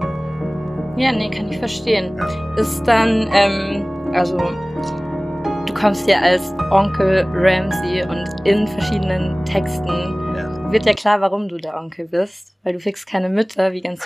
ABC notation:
X:1
M:6/8
L:1/8
Q:3/8=55
K:Dbmix
V:1 name="Grand piano"
[dd']4- [dd'] z | [ee']3 [dd']3 | [Bb]3 [Aa]3 | [^d^d']3 [aa']3 |
[^f^f']3 [^d^d']3 |]
V:2 name="Grand piano"
[E,,,E,,] [G,B,E] [G,B,E] [G,B,E] [G,B,E] [G,B,E] | [E,,,E,,] [F,DE] [F,DE] [F,DE] [F,DE] [F,DE] | [E,,,E,,] [F,DE] [F,DE] [F,DE] [F,DE] [F,DE] | [^D,,,^D,,] [^F,=B,^D] [F,B,D] [F,B,D] [F,B,D] [F,B,D] |
[^D,,,^D,,] [^F,=B,^D] [F,B,D] [F,B,D] [F,B,D] [F,B,D] |]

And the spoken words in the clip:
Ja, nee, kann ich verstehen. Ja. Ist dann, ähm, also du kommst ja als Onkel Ramsey und in verschiedenen Texten ja. wird ja klar, warum du der Onkel bist, weil du fixst keine Mütter wie ganz